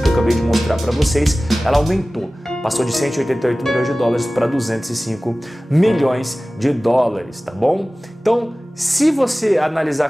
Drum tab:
HH |x-x-x-x-x-x-x-xx|----------------|----------------|----------------|
SD |----o--o----o---|----------------|----------------|----------------|
BD |o-------o-o---o-|----------------|----------------|----------------|

HH |----------------|
SD |----------------|
BD |----------------|